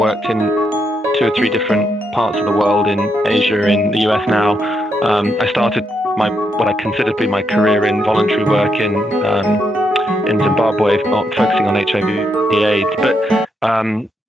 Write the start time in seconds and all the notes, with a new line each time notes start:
0.08 F5
0.24 F4 C#6
0.40 D#4 G#4
0.56 G#4 C#6
0.72 D#4 G#5
1.04 G#4 C#5 B5
1.20 G#4 F5
1.37 B3 B4
1.53 B4
1.69 G#3 D#5
2.01 F5
2.17 F4 C#6
2.33 D#4 G#4
2.50 G#4 C#6
2.65 D#4 G#5
2.98 G#4 C#5 B5
3.14 G#4 F5
3.30 B3 B4
3.46 B4
3.62 G#3 D#5
3.95 F#5
4.11 F#4 C#6
4.27 F#3 D#4 G#4
4.43 G#4 C#6
4.59 D#4 G#5
4.91 G#4 C#5 B5
5.08 G#4 F#5
5.24 B3 B4
5.40 B4
5.56 G#3 D#5
5.89 F#5
6.04 F#4 C#6
6.21 F#3 D#4 G#4
6.37 G#4 C#6
6.53 D#4 G#5
6.85 G#4 C#5 B5
7.01 G#4 F#5
7.18 B3 B4
7.34 B4
7.50 G#3 G#4 B4 D#5 G#5
7.66 F#4 G#4 C#6
7.82 F#4 G#4 F#5
7.98 G#4 D#6
8.14 F#3 F#4 G#4 C#6
8.31 D#4 G#4
8.46 C#3 G#4 G#5 C#6
8.62 D#4 G#4
8.79 G#4
8.95 G#4 C#5 B5
9.11 B3 G#4 B4 F#5
9.26 G#4
9.42 G#3 G#4 B4 D#5 G#5
9.59 F#4 G#4 C#6
9.75 F#4 G#4 F#5
9.91 G#4 D#6
10.07 F#3 F#4 G#4 C#6
10.23 D#4 G#4
10.39 C#3 G#4 G#5 C#6
10.56 D#4 G#4
10.72 G#4
10.88 G#4 C#5 B5
11.04 B3 G#4 B4 F#5
11.37 A3 A4 C#5 F#5 A5
11.53 F#4 A4 D#6
11.69 F#4 A4 A5
11.85 A4
12.01 F#3 F#4 A4 D#6
12.17 D#4 A4
12.34 A4 C#6 D#6
12.50 D#4 A4
12.66 A4
12.82 A4 D#5 C#6
12.98 C#4 A4 C#5 F#5
13.14 A4
13.30 A3 A4 C#5 F#5 A5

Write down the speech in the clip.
worked in two or three different parts of the world in Asia, in the US now. Um, I started my what I consider to be my career in voluntary work in um, in Zimbabwe, uh, focusing on HIV/AIDS. But um,